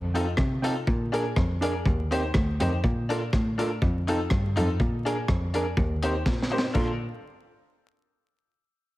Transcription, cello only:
0, 0, Header, 1, 2, 480
1, 0, Start_track
1, 0, Key_signature, -2, "major"
1, 0, Tempo, 489396
1, 856, Time_signature, 4, 2, 24, 8
1, 8800, End_track
2, 0, Start_track
2, 0, Title_t, "Cello"
2, 0, Program_c, 0, 42
2, 0, Note_on_c, 0, 41, 116
2, 304, Note_off_c, 0, 41, 0
2, 377, Note_on_c, 0, 48, 103
2, 785, Note_off_c, 0, 48, 0
2, 859, Note_on_c, 0, 46, 114
2, 1267, Note_off_c, 0, 46, 0
2, 1338, Note_on_c, 0, 41, 98
2, 1815, Note_off_c, 0, 41, 0
2, 1821, Note_on_c, 0, 39, 101
2, 2229, Note_off_c, 0, 39, 0
2, 2303, Note_on_c, 0, 38, 96
2, 2554, Note_off_c, 0, 38, 0
2, 2560, Note_on_c, 0, 41, 93
2, 2750, Note_off_c, 0, 41, 0
2, 2785, Note_on_c, 0, 46, 121
2, 3192, Note_off_c, 0, 46, 0
2, 3269, Note_on_c, 0, 45, 102
2, 3674, Note_off_c, 0, 45, 0
2, 3747, Note_on_c, 0, 41, 106
2, 4153, Note_off_c, 0, 41, 0
2, 4229, Note_on_c, 0, 43, 91
2, 4443, Note_off_c, 0, 43, 0
2, 4483, Note_on_c, 0, 41, 88
2, 4672, Note_off_c, 0, 41, 0
2, 4707, Note_on_c, 0, 46, 109
2, 5113, Note_off_c, 0, 46, 0
2, 5185, Note_on_c, 0, 41, 96
2, 5591, Note_off_c, 0, 41, 0
2, 5664, Note_on_c, 0, 39, 113
2, 6071, Note_off_c, 0, 39, 0
2, 6140, Note_on_c, 0, 46, 94
2, 6548, Note_off_c, 0, 46, 0
2, 6620, Note_on_c, 0, 46, 101
2, 6857, Note_off_c, 0, 46, 0
2, 8800, End_track
0, 0, End_of_file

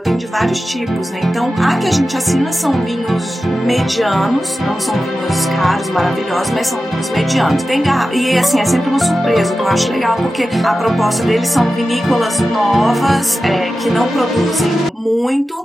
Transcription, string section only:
0, 0, Header, 1, 2, 480
1, 0, Start_track
1, 0, Key_signature, -1, "major"
1, 0, Tempo, 465116
1, 60, Time_signature, 4, 2, 24, 8
1, 15366, End_track
2, 0, Start_track
2, 0, Title_t, "String section"
2, 0, Program_c, 0, 48
2, 58, Note_on_c, 0, 57, 70
2, 59, Note_on_c, 0, 53, 74
2, 59, Note_on_c, 0, 72, 82
2, 60, Note_on_c, 0, 60, 70
2, 60, Note_on_c, 0, 69, 70
2, 3861, Note_off_c, 0, 53, 0
2, 3861, Note_off_c, 0, 57, 0
2, 3862, Note_off_c, 0, 69, 0
2, 3900, Note_on_c, 0, 55, 72
2, 3900, Note_on_c, 0, 67, 72
2, 3901, Note_on_c, 0, 52, 78
2, 7701, Note_off_c, 0, 55, 0
2, 7702, Note_off_c, 0, 52, 0
2, 7702, Note_off_c, 0, 67, 0
2, 7741, Note_on_c, 0, 53, 76
2, 7741, Note_on_c, 0, 69, 72
2, 7742, Note_on_c, 0, 57, 71
2, 11538, Note_off_c, 0, 72, 0
2, 11539, Note_off_c, 0, 60, 0
2, 11542, Note_off_c, 0, 69, 0
2, 11543, Note_off_c, 0, 57, 0
2, 11580, Note_on_c, 0, 58, 73
2, 11581, Note_on_c, 0, 62, 75
2, 11581, Note_on_c, 0, 70, 72
2, 11581, Note_on_c, 0, 74, 85
2, 13481, Note_off_c, 0, 74, 0
2, 13501, Note_on_c, 0, 72, 85
2, 15366, Note_off_c, 0, 53, 0
2, 15366, Note_off_c, 0, 58, 0
2, 15366, Note_off_c, 0, 62, 0
2, 15366, Note_off_c, 0, 70, 0
2, 15366, Note_off_c, 0, 72, 0
2, 15366, End_track
0, 0, End_of_file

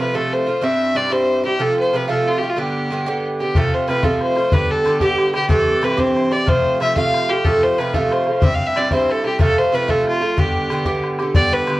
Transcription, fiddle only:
0, 0, Header, 1, 2, 480
1, 0, Start_track
1, 0, Tempo, 325027
1, 917, Time_signature, 6, 3, 24, 8
1, 17425, End_track
2, 0, Start_track
2, 0, Title_t, "Fiddle"
2, 0, Program_c, 0, 110
2, 1, Note_on_c, 0, 71, 81
2, 222, Note_on_c, 0, 69, 94
2, 244, Note_off_c, 0, 71, 0
2, 494, Note_on_c, 0, 72, 80
2, 516, Note_off_c, 0, 69, 0
2, 947, Note_on_c, 0, 76, 85
2, 969, Note_off_c, 0, 72, 0
2, 1424, Note_on_c, 0, 74, 88
2, 1446, Note_off_c, 0, 76, 0
2, 1662, Note_on_c, 0, 72, 84
2, 1684, Note_off_c, 0, 74, 0
2, 2140, Note_off_c, 0, 72, 0
2, 2149, Note_on_c, 0, 67, 80
2, 2379, Note_on_c, 0, 69, 90
2, 2401, Note_off_c, 0, 67, 0
2, 2637, Note_off_c, 0, 69, 0
2, 2652, Note_on_c, 0, 72, 76
2, 2890, Note_on_c, 0, 71, 77
2, 2912, Note_off_c, 0, 72, 0
2, 3089, Note_off_c, 0, 71, 0
2, 3098, Note_on_c, 0, 69, 76
2, 3367, Note_on_c, 0, 65, 78
2, 3389, Note_off_c, 0, 69, 0
2, 3520, Note_on_c, 0, 67, 65
2, 3542, Note_off_c, 0, 65, 0
2, 3691, Note_on_c, 0, 65, 77
2, 3713, Note_off_c, 0, 67, 0
2, 3826, Note_on_c, 0, 67, 72
2, 3848, Note_off_c, 0, 65, 0
2, 4800, Note_off_c, 0, 67, 0
2, 5016, Note_on_c, 0, 67, 70
2, 5272, Note_on_c, 0, 69, 84
2, 5294, Note_off_c, 0, 67, 0
2, 5522, Note_on_c, 0, 72, 75
2, 5544, Note_off_c, 0, 69, 0
2, 5735, Note_off_c, 0, 72, 0
2, 5744, Note_on_c, 0, 71, 76
2, 5969, Note_on_c, 0, 69, 76
2, 5991, Note_off_c, 0, 71, 0
2, 6232, Note_off_c, 0, 69, 0
2, 6238, Note_on_c, 0, 72, 88
2, 6696, Note_on_c, 0, 71, 88
2, 6719, Note_off_c, 0, 72, 0
2, 6954, Note_on_c, 0, 69, 81
2, 6976, Note_off_c, 0, 71, 0
2, 7393, Note_off_c, 0, 69, 0
2, 7402, Note_on_c, 0, 67, 85
2, 7859, Note_off_c, 0, 67, 0
2, 7899, Note_on_c, 0, 67, 85
2, 8106, Note_off_c, 0, 67, 0
2, 8120, Note_on_c, 0, 69, 89
2, 8626, Note_on_c, 0, 71, 88
2, 8649, Note_off_c, 0, 69, 0
2, 8851, Note_on_c, 0, 72, 83
2, 8873, Note_off_c, 0, 71, 0
2, 9335, Note_on_c, 0, 74, 92
2, 9357, Note_off_c, 0, 72, 0
2, 9573, Note_on_c, 0, 72, 93
2, 9595, Note_off_c, 0, 74, 0
2, 10051, Note_off_c, 0, 72, 0
2, 10059, Note_on_c, 0, 76, 87
2, 10266, Note_off_c, 0, 76, 0
2, 10289, Note_on_c, 0, 77, 95
2, 10764, Note_on_c, 0, 67, 83
2, 10786, Note_off_c, 0, 77, 0
2, 10995, Note_on_c, 0, 69, 98
2, 11018, Note_off_c, 0, 67, 0
2, 11266, Note_on_c, 0, 72, 82
2, 11288, Note_off_c, 0, 69, 0
2, 11497, Note_on_c, 0, 71, 78
2, 11519, Note_off_c, 0, 72, 0
2, 11728, Note_on_c, 0, 69, 82
2, 11750, Note_off_c, 0, 71, 0
2, 11996, Note_on_c, 0, 72, 84
2, 12018, Note_off_c, 0, 69, 0
2, 12452, Note_on_c, 0, 76, 97
2, 12474, Note_off_c, 0, 72, 0
2, 12616, Note_on_c, 0, 77, 89
2, 12638, Note_off_c, 0, 76, 0
2, 12792, Note_on_c, 0, 76, 100
2, 12814, Note_off_c, 0, 77, 0
2, 12948, Note_on_c, 0, 74, 91
2, 12970, Note_off_c, 0, 76, 0
2, 13166, Note_off_c, 0, 74, 0
2, 13183, Note_on_c, 0, 72, 73
2, 13453, Note_on_c, 0, 69, 80
2, 13475, Note_off_c, 0, 72, 0
2, 13665, Note_off_c, 0, 69, 0
2, 13674, Note_on_c, 0, 67, 75
2, 13874, Note_off_c, 0, 67, 0
2, 13902, Note_on_c, 0, 69, 98
2, 14155, Note_on_c, 0, 72, 83
2, 14177, Note_off_c, 0, 69, 0
2, 14388, Note_on_c, 0, 71, 83
2, 14410, Note_off_c, 0, 72, 0
2, 14625, Note_on_c, 0, 69, 77
2, 14647, Note_off_c, 0, 71, 0
2, 14879, Note_off_c, 0, 69, 0
2, 14889, Note_on_c, 0, 65, 87
2, 15341, Note_on_c, 0, 67, 76
2, 15364, Note_off_c, 0, 65, 0
2, 16318, Note_off_c, 0, 67, 0
2, 16766, Note_on_c, 0, 74, 93
2, 17028, Note_on_c, 0, 71, 83
2, 17051, Note_off_c, 0, 74, 0
2, 17425, Note_off_c, 0, 71, 0
2, 17425, End_track
0, 0, End_of_file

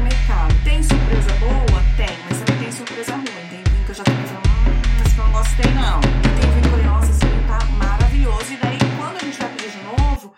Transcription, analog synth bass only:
0, 0, Header, 1, 2, 480
1, 0, Start_track
1, 0, Tempo, 789474
1, 1025, Time_signature, 4, 2, 24, 8
1, 6180, End_track
2, 0, Start_track
2, 0, Title_t, "Analog synth bass"
2, 0, Program_c, 0, 38
2, 0, Note_on_c, 0, 29, 73
2, 1005, Note_off_c, 0, 29, 0
2, 1024, Note_on_c, 0, 29, 86
2, 1238, Note_off_c, 0, 29, 0
2, 2705, Note_on_c, 0, 29, 93
2, 2919, Note_off_c, 0, 29, 0
2, 2946, Note_on_c, 0, 29, 81
2, 3159, Note_off_c, 0, 29, 0
2, 3185, Note_on_c, 0, 29, 70
2, 3901, Note_off_c, 0, 29, 0
2, 3905, Note_on_c, 0, 37, 72
2, 4364, Note_off_c, 0, 37, 0
2, 4385, Note_on_c, 0, 29, 69
2, 4844, Note_off_c, 0, 29, 0
2, 4865, Note_on_c, 0, 29, 84
2, 5079, Note_off_c, 0, 29, 0
2, 6180, End_track
0, 0, End_of_file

